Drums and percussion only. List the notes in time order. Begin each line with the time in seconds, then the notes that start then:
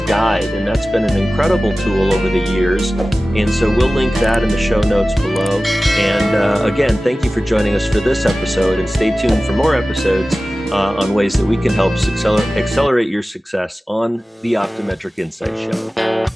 0.07 cross-stick, closed hi-hat
0.41 closed hi-hat
0.75 kick, closed hi-hat
1.09 kick, closed hi-hat
1.43 closed hi-hat
1.77 closed hi-hat
2.11 cross-stick, closed hi-hat
2.46 closed hi-hat
2.79 closed hi-hat
3.12 kick, closed hi-hat
3.47 closed hi-hat
3.80 kick, closed hi-hat
4.15 cross-stick, closed hi-hat
4.49 closed hi-hat
4.83 kick, closed hi-hat
5.17 kick, closed hi-hat
5.51 closed hi-hat
5.85 kick, closed hi-hat
6.20 cross-stick, closed hi-hat
6.55 closed hi-hat
6.89 kick, closed hi-hat
7.23 kick, closed hi-hat
7.59 closed hi-hat
7.92 kick, closed hi-hat
8.27 snare, closed hi-hat
8.62 closed hi-hat
8.95 kick, closed hi-hat
9.29 kick, closed hi-hat
9.63 closed hi-hat
9.97 closed hi-hat
10.32 snare, closed hi-hat
10.67 closed hi-hat
11.01 closed hi-hat
11.34 kick, closed hi-hat
11.69 closed hi-hat
12.03 kick, closed hi-hat
12.37 snare, closed hi-hat
12.72 closed hi-hat